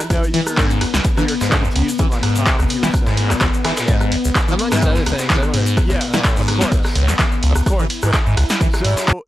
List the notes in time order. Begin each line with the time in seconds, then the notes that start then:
Already playing: E4
0.10 C#2 B3, kick, cross-stick, closed hi-hat, ride, shaker
0.23 shaker
0.34 E3, closed hi-hat, open hi-hat, ride
0.47 cross-stick, shaker
0.57 G#2, kick, snare, clap, closed hi-hat, ride, shaker
0.70 shaker
0.81 C#2, cross-stick, closed hi-hat, open hi-hat, ride
0.94 C#2, snare, shaker
1.04 kick, closed hi-hat, ride, shaker
1.17 E3, cross-stick, snare, shaker
1.28 closed hi-hat, open hi-hat, ride
1.41 G#2, snare, shaker
1.52 kick, cross-stick, snare, clap, closed hi-hat, ride, shaker
1.65 C#2, shaker
1.76 C#2, closed hi-hat, open hi-hat, ride
1.88 closed hi-hat, shaker
1.99 E3, kick, closed hi-hat, ride, shaker
2.12 snare, shaker
2.23 G#2, cross-stick, closed hi-hat, open hi-hat, ride
2.36 closed hi-hat, shaker
2.46 C#2, kick, snare, clap, closed hi-hat, ride, shaker
2.59 C#2, cross-stick, shaker
2.70 closed hi-hat, open hi-hat, ride
2.83 E3, snare, shaker
2.94 kick, cross-stick, closed hi-hat, ride, shaker
3.06 G#2, snare, shaker
3.17 closed hi-hat, open hi-hat, ride
3.30 C#2, cross-stick, snare, clap, closed hi-hat, shaker
3.40 C#2, kick, snare, clap, closed hi-hat, ride, shaker
3.54 shaker
3.65 E3, cross-stick, snare, closed hi-hat, open hi-hat, ride
3.77 snare, closed hi-hat, shaker
3.88 G#2, kick, closed hi-hat, ride, shaker
4.01 cross-stick, shaker
4.12 C#2, closed hi-hat, open hi-hat, ride
4.25 C#2, shaker
4.35 kick, cross-stick, snare, clap, closed hi-hat, ride, shaker
4.48 E3, shaker
4.59 closed hi-hat, open hi-hat, ride
4.72 G#2, cross-stick, snare, shaker
4.82 kick, closed hi-hat, ride, shaker
4.95 C#2, snare, shaker
5.06 C#2, cross-stick, closed hi-hat, open hi-hat, ride
5.19 snare, shaker
5.30 E3, kick, snare, clap, closed hi-hat, ride, shaker
5.43 cross-stick, shaker
5.54 G#2, closed hi-hat, open hi-hat, ride
5.66 closed hi-hat, shaker
5.77 C#2, kick, cross-stick, closed hi-hat, ride, shaker
5.90 C#2, snare, shaker
6.01 closed hi-hat, open hi-hat, ride
6.13 E3, cross-stick, snare, closed hi-hat, shaker
6.24 kick, snare, clap, closed hi-hat, ride, shaker
6.37 G#2, shaker
6.48 cross-stick, closed hi-hat, open hi-hat, ride
6.61 C#2, snare, shaker
6.72 C#2, kick, closed hi-hat, ride, shaker
6.84 cross-stick, snare, shaker
6.95 C#2, closed hi-hat, open hi-hat, ride
7.08 F#2, snare, clap, closed hi-hat, shaker
7.19 E3, kick, cross-stick, snare, clap, closed hi-hat, ride, shaker
7.32 shaker
7.43 C#2, closed hi-hat, open hi-hat, ride
7.55 C#2, cross-stick, shaker
7.66 E4, kick, cross-stick, closed hi-hat, ride, shaker
7.79 E3, shaker
7.90 closed hi-hat, open hi-hat, ride
8.02 G#2, cross-stick, shaker
8.13 kick, snare, clap, closed hi-hat, ride, shaker
8.26 G#2, shaker
8.37 C#2, cross-stick, closed hi-hat, open hi-hat, ride
8.49 snare, shaker
8.61 E3, kick, closed hi-hat, ride, shaker
8.73 cross-stick, snare, shaker
8.84 G#2, closed hi-hat, open hi-hat, ride
8.97 snare, shaker
9.08 G#2, kick, cross-stick, snare, clap, closed hi-hat, ride, shaker